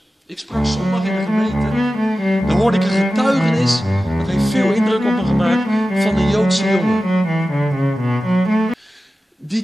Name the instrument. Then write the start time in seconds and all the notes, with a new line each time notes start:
cello
0.53 D2
0.81 F#3
1.06 G3
1.30 A3
1.52 D2
1.75 B3
1.98 A3
2.22 G3
2.45 D2
2.69 F#3
2.91 G3
3.15 A3
3.37 E3
3.60 B2
3.84 G2
4.07 E2
4.30 C#2
4.55 G3
4.79 A3
5.02 B3
5.24 C#2
5.47 B3
5.69 A3
5.93 G3
6.15 D2
6.39 F#3
6.61 G3
6.84 A3
7.05 F#3
7.28 E3
7.52 D3
7.75 C#3
8.00 B2
8.26 F#3
8.50 A3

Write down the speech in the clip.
Ik sprak zondag in een gemeente, daar hoorde ik een getuigenis, dat heeft veel indruk op me gemaakt, van een Joodse jongen. Die